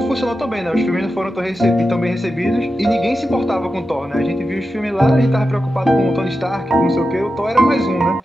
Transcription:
grand piano
Already playing: F2 A3 C4 F4 C5 F5 G5 A5
0.73 A3 C4 F4
1.60 A#2 A#4 C#5 F5
2.43 A#3 C#4 F4
2.85 A#4 C#5 F5
3.29 A#3 C#4 F4
4.13 A#3 C#4 F4
5.00 C3 A#4 E5 G5
5.85 A#3 C4 E4 A#4 E5 G5
6.71 A#3 C4 E4 E5 G5 A#5
7.57 A#3 C4 E4 C6
8.01 A#5

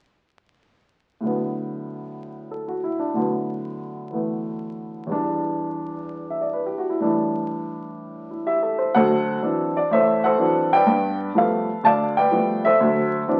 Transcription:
upright piano
1.21 A2 D3 F#3
1.26 B3
2.51 A4
2.68 F#4
2.84 E4
2.99 D4
3.14 A2 D3 F#3
3.19 B3
4.11 E3 A3 B3
5.07 E2 E3 G3
5.12 D4
6.30 E5
6.41 D5
6.53 B4
6.66 G4
6.78 F#4
6.90 E4
7.00 A2 E3 G3 D4
8.31 E4
8.46 G4 E5
8.63 A4
8.78 C5
8.95 D2 F#3 A4 C5 F#5
9.42 E3 F#3 C4 D4
9.77 D5
9.91 A1 A4 C5 E5
10.24 A4 C5 F#5
10.38 E3 F#3 C4 D4
10.73 B4 D5 G5
10.86 G2 B3
11.35 F3 G3 A3 B3 A4 B4 F5
11.83 D2 D5 F5 A5
12.17 B4 D5 G5
12.31 F3 G3 A3 B3
12.65 A4 C5 E5
12.80 D2 F#3
13.28 E3 F#3 C4 D4

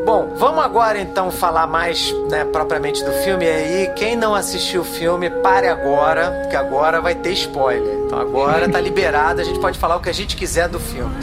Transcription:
pipe organ
Already playing: D#3 D#4 B4
0.18 F3 C#4 A#4
0.65 C#3
0.89 D#3
1.12 F3
1.58 C#3
1.82 D#3
2.04 F3 G#4
2.27 D#3
2.52 C#3
2.77 B2
3.00 A#2 C#5
3.47 G#2
3.71 A#2
3.92 F#2 C#4 A#4
4.39 F#3
4.86 F3
5.31 D#3 B4
5.77 C#3 C#4 C#5
6.23 F3
6.68 D#3 A#4
7.15 C#3
7.59 A#2 C#4 G#4
8.06 B2
8.50 C#3
8.98 D#3
9.42 C#3 F#4

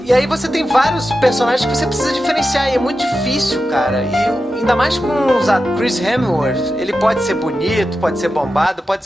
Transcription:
grand piano
0.09 C2
0.47 A#3 C4 D4 D#4
0.70 G#5
0.84 A1 A5
1.11 G#5
1.21 G3 A3 C#4 F4 G5
1.48 F#5
1.60 D2 D3 F5
1.85 G#4
1.98 C4 D4 F4 C5
2.24 F5
2.37 C#2 G5
2.74 B3 C#4 D#4 F4
3.00 F5
3.12 C2 D#5
3.37 G4
3.49 A#3 C4 D#4 A#4
3.76 D5
3.86 G1 G2 D#5
4.13 F5
4.25 A#3 C4 D#4 D5
4.52 A#4
4.63 D2 C5
4.90 F4
5.01 F3 C4 D4 G#4
5.28 C5
5.40 G2 B3 B4
5.65 F4
5.77 F3 G3 B3 D#4
6.17 C2 C3
6.42 D#5
6.54 A#3 C4 D#4
6.93 G1 C5
7.16 A#4
7.29 A#3 C4 D#4
7.54 A4
7.67 F2
8.05 G3 A3 D#4 F4
8.43 C2

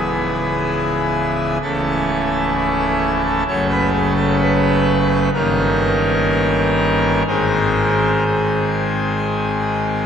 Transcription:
pipe organ
Already playing: C#1 C#2 E3 B3 E4 G#4
1.62 C#1 C#2 E3 A3 C#4 A4
2.55 E4
3.24 A4
3.47 F#1 F#2 C#3 A3 C#4 C#5
3.70 B4
3.93 G#4
4.16 A4
4.39 B4
5.33 G1 G2 D#3 A#3 C#4 A#4
7.27 G#1 G#2 D#3 G#3 C4 A#4
8.26 G#4

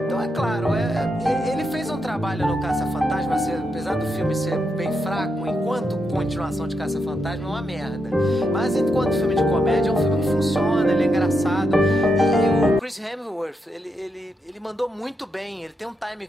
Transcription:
upright piano
Already playing: D#2 A#3 D#4 G4 C5 D5 D#5
0.08 A#3
0.38 A#2
0.65 A1 D#5
0.97 A3 F5
1.26 C4 G5
1.56 D#4
1.85 A3
2.15 A2
2.40 D2 A5
2.69 A3 F#5
3.01 C4 G5
3.31 D#4 F#5
3.62 A3
3.90 A2 D5
4.21 D#2 C5
4.52 G3 D5
4.86 A#3 D#5
5.16 D#4 F5
5.47 G3 D#5
5.82 A#2 C5
6.12 D2 D5
6.50 G3
6.84 A#3 G4
7.15 D2
7.48 F#3
7.81 A3 A4
8.12 G1 G4 C5
8.28 A#3
8.42 G3 F4 D5
8.60 A#3 G4
8.75 A#3 D#4 G4 C5
8.92 D2
9.06 G3 G4 D5
9.24 A#3 G4
9.37 D2 A#4 G5
9.53 A#3 G4
9.67 A#3 G4 A4 F5
9.83 G3
9.96 G1 G4 D#5
10.11 C4 D#4
10.26 G3 D#4 C5
10.42 C4 D#4
10.56 C4 D#4 F4 D5
10.71 G2
10.84 G3 D#4 C5
11.00 C4 D#4
11.14 G2
11.29 C4 D#4
11.41 C4 D#4
11.58 G3
11.73 G1 G4 D5
11.89 A#3 D4
12.03 G3 G4 D#5
12.19 A#3 D4 A#4 G5
12.33 A#3 D4 A4 F5
12.50 D2
12.63 C2 G4 D#5

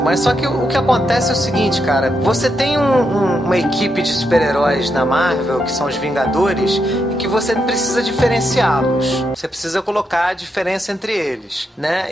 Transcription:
grand piano
Already playing: D2 D3 B3 G4 B4 G5
0.11 D3
0.26 C2 C5
0.43 G4
0.59 C5 F5
0.74 G2
0.90 F3 C4 F5
1.05 G4
1.21 C5 F5
1.37 G2
1.53 F3 C4 G5
1.70 G4
1.88 C5 F5
2.06 G2
2.21 A#1 D5
2.41 G4
2.58 D5 G5
2.76 A#2
2.92 D3 D4 G5
3.09 G4
3.27 D5 G5
3.46 A#2
3.63 D3 D4 G5
3.79 G4
3.98 D5 G5
4.15 A#2
4.32 D2 A5
4.65 F3 A4
4.97 C4 C5
5.30 A4
5.60 F5
5.93 A4
6.25 D2 G5
6.58 G3 G4
6.92 B3 B4
7.24 G4
7.56 B3 G5
7.88 G4
8.19 C2 G5
8.50 G3 G4
8.81 C4 C5
9.12 G4

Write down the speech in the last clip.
Mas só que o, o que acontece é o seguinte, cara, você tem um, um, uma equipe de super-heróis na Marvel, que são os Vingadores, e que você precisa diferenciá-los. Você precisa colocar a diferença entre eles, né?